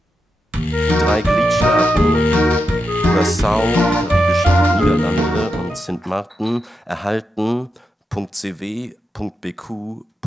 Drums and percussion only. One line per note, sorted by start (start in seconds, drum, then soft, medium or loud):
0.54 high conga soft
0.54 high timbale medium
0.54 long guiro medium
0.89 high conga medium
0.89 high timbale medium
0.89 short guiro medium
1.06 high timbale medium
1.06 short guiro medium
1.25 high conga soft
1.25 high timbale medium
1.25 long guiro medium
1.60 high conga medium
1.60 high timbale medium
1.60 low timbale medium
1.60 short guiro medium
1.79 high timbale medium
1.79 short guiro medium
1.97 high conga soft
1.97 high timbale medium
1.97 long guiro medium
2.33 high conga medium
2.33 high timbale medium
2.33 short guiro medium
2.50 high timbale medium
2.50 short guiro medium
2.68 high conga soft
2.68 high timbale medium
2.68 long guiro medium
3.04 high conga medium
3.04 high timbale medium
3.04 short guiro medium
3.21 high timbale medium
3.21 short guiro medium
3.39 high conga soft
3.39 high timbale medium
3.39 long guiro medium
3.75 high conga medium
3.75 high timbale medium
3.75 short guiro medium
3.92 high timbale medium
3.92 short guiro medium
4.10 high conga soft
4.10 high timbale medium
4.10 long guiro medium
4.46 high conga medium
4.46 high timbale medium
4.46 short guiro medium
4.63 high timbale medium
4.63 short guiro medium
4.81 high conga soft
4.81 high timbale medium
4.81 long guiro medium
5.18 high conga medium
5.18 low timbale loud
5.18 short guiro medium
5.35 high conga medium
5.35 low timbale medium
5.35 short guiro medium
5.53 low conga medium
5.53 low timbale medium
5.53 long guiro medium
5.71 low conga medium
5.71 low timbale medium
5.89 low conga medium
5.89 low timbale loud
5.89 short guiro medium
6.07 low conga medium
6.07 low timbale medium
6.07 short guiro medium